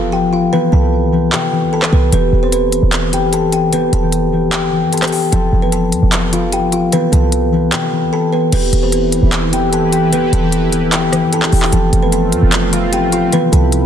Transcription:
Already playing: 808-style bass F1, harp F3 C4 G4 A4
0.12 kalimba G4 G5
0.33 kalimba F4 F5
0.52 harp E3 C4 B4, kalimba B3 B4
0.72 808-style bass C2, kalimba A4 A5
0.82 harp E3 C4 B4
1.12 harp E3 C4 B4
1.32 808-style bass C3, kalimba G4 G5, clap
1.52 harp E3 C4 B4
1.62 808-style bass C2
1.73 kalimba A4 A5
1.82 cross-stick, clap
1.93 808-style bass C2, kalimba B3 B4
2.12 808-style bass E1, harp E3 B3 G4, kalimba B3 B4, closed hi-hat
2.33 808-style bass E1
2.43 kalimba C4 C5
2.52 kalimba B3 B4, closed hi-hat
2.72 closed hi-hat
2.83 808-style bass E1
2.92 clap, closed hi-hat
3.12 harp E3 B3 G4, kalimba G4 G5, closed hi-hat
3.33 kalimba A4 A5, closed hi-hat
3.52 kalimba G4 G5, closed hi-hat
3.72 harp E3 B3 G4, kalimba B3 B4, closed hi-hat
3.93 808-style bass E1, kalimba A4 A5, closed hi-hat
4.02 harp E3 B3 G4
4.12 closed hi-hat
4.32 harp E3 B3 G4
4.52 kalimba G4 G5, clap, closed hi-hat
4.72 harp E3 B3 G4
4.83 808-style bass G2
4.93 kalimba A4 A5, closed hi-hat
4.97 808-style bass E1, closed hi-hat
5.02 cross-stick, clap, closed hi-hat
5.08 closed hi-hat
5.12 kalimba G4 G5, open hi-hat
5.32 808-style bass F1, harp F3 C4 A4, kalimba A4 A5, closed hi-hat
5.53 808-style bass F1
5.62 kalimba B3 B4
5.72 kalimba A4 A5, closed hi-hat
5.92 808-style bass F2, closed hi-hat
6.03 808-style bass F1
6.12 clap, closed hi-hat
6.32 harp F3 C4 A4, kalimba F4 F5, closed hi-hat
6.52 kalimba G4 G5, closed hi-hat
6.72 kalimba F4 F5, closed hi-hat
6.92 harp E3 C4 B4, kalimba B3 B4, closed hi-hat
7.12 808-style bass C2, kalimba A4 A5, closed hi-hat
7.22 harp E3 C4 B4
7.32 closed hi-hat
7.52 harp E3 C4 B4
7.72 808-style bass C3, kalimba G4 G5, clap, closed hi-hat
7.92 harp E3 C4 B4
8.02 808-style bass C2
8.13 kalimba A4 A5
8.33 kalimba B3 B4
8.52 808-style bass E1, harp E3 B3 G4, analog synth pad E3 E4 G4 B4, kalimba B3 B4, closed hi-hat, crash
8.73 808-style bass E1, closed hi-hat
8.83 kalimba C4 C5
8.92 kalimba B3 B4, closed hi-hat
9.12 closed hi-hat
9.22 808-style bass E1
9.32 clap, closed hi-hat
9.52 harp E3 B3 G4, kalimba G4 G5, closed hi-hat
9.73 kalimba A4 A5, closed hi-hat
9.92 kalimba G4 G5, closed hi-hat
10.12 harp E3 B3 G4, kalimba B3 B4, closed hi-hat
10.33 808-style bass E1, kalimba A4 A5, closed hi-hat
10.42 harp E3 B3 G4
10.52 closed hi-hat
10.72 harp E3 B3 G4, closed hi-hat
10.92 kalimba G4 G5, clap, closed hi-hat
11.12 harp E3 B3 G4, cross-stick, closed hi-hat
11.23 808-style bass G2
11.33 kalimba A4 A5, closed hi-hat
11.38 808-style bass E1
11.42 clap
11.52 808-style bass E1, kalimba G4 G5, open hi-hat
11.63 clap
11.72 808-style bass F1, harp F3 C4 A4, analog synth pad A3 C4 F4, kalimba A4 A5, closed hi-hat
11.93 808-style bass F1, closed hi-hat
12.03 kalimba B3 B4
12.12 kalimba A4 A5, closed hi-hat
12.32 808-style bass F2, closed hi-hat
12.42 808-style bass F1
12.52 clap, closed hi-hat
12.72 harp F3 C4 A4, kalimba F4 F5, closed hi-hat
12.93 kalimba G4 G5, closed hi-hat
13.12 kalimba F4 F5, closed hi-hat
13.32 analog synth pad C3 G3 E4 B4, harp E3 C4 B4, kalimba B3 B4, closed hi-hat
13.52 808-style bass C2, kalimba A4 A5, closed hi-hat
13.62 harp E3 C4 B4
13.72 closed hi-hat

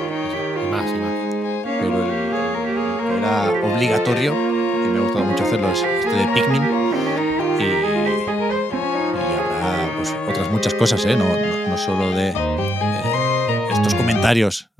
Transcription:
Already playing: viola D#3, violin C#5 G5
0.01 cello F4
0.10 cello D#4, violin C#5 G5
0.33 viola D#3, cello G4
0.56 cello F4, violin C#5 G5
0.78 viola G#3, cello D#4, violin C5 G#5
1.00 violin C5 G#5
1.22 viola G#3
1.44 violin C5 G#5
1.66 viola A#3, cello C#4, violin C#5 F5
1.79 cello D#4
1.88 cello F4, violin C#5 F5
2.10 viola A#3, cello G4
2.31 cello G#4, violin C#5 F5
2.54 viola A#3, cello A#4
2.66 cello G4
2.75 cello G#4, violin C#5 F5
2.99 viola A#3, cello A#4
3.10 cello C5
3.19 cello A#4, violin C#5 F5
3.42 viola F3, cello A4
3.55 cello G4
3.64 cello F4, violin D#5 A5
3.86 viola F3, cello A4
4.08 cello G4, violin D#5 A5
4.29 viola A#3, cello F4, violin C#5 A#5
4.52 violin C#5 A#5
4.74 viola A#3
4.96 violin C#5 A#5
5.18 viola F3, cello C4, violin G#4 G#5
5.30 cello C#4
5.40 cello D#4, violin C5 F5
5.62 viola F3, cello F4, violin G#4 G#5
5.83 cello G4, violin C5 F5
6.06 viola A#3, cello G#4, violin A#4 G#5
6.18 cello A#4
6.28 cello A#4, violin C#5 A#5
6.50 viola A#3, cello G#4, violin A#4 G#5
6.62 cello G4
6.72 cello F4, violin C#5 A#5
6.94 viola D#3, cello C4, violin G4 G5
7.06 cello C#4
7.16 cello D#4, violin A#4 A#5
7.39 viola D#3, cello F4, violin G4 G5
7.61 cello G4, violin A#4 A#5
7.83 viola G#3, cello G#4, violin D#5 G#5
7.95 cello F4
8.05 cello G4, violin C5 C6
8.27 viola G#3, cello G#4, violin D#5 G#5
8.40 cello A#4
8.50 violin C5 C6, cello C5
8.72 viola F3, cello C4, violin C#5 G#5
8.84 cello C#4
8.95 cello D#4
9.17 cello F4, violin C#5 G#5
9.38 cello G#4
9.61 viola D#3, cello A#4, violin C#5 G5
9.73 cello G4
9.83 cello D#4
10.06 cello D#4, violin C#5 G5
10.29 cello G4, violin F5
10.52 viola G#3, cello G4, violin C5 D#5
10.98 cello G#4, violin C5 D#5
11.11 violin C#5
11.21 violin D#5
11.44 violin F5
11.67 violin G5
11.89 violin G#5
12.01 violin F5
12.12 violin G5
12.35 cello D#2, violin D#4 D#5, viola C5
12.58 cello G2, violin G4 G5
12.80 cello G#2, violin G#4 G#5, viola D#5
13.03 cello A#2, violin A#4 A#5
13.13 cello C3, violin C5 C6
13.48 cello A#2, violin A#4 A#5
13.70 cello G#2, violin G#4 G#5, viola C#5
13.92 cello F2, violin F4 F5
14.14 cello G2, violin G4 G5, viola D#5

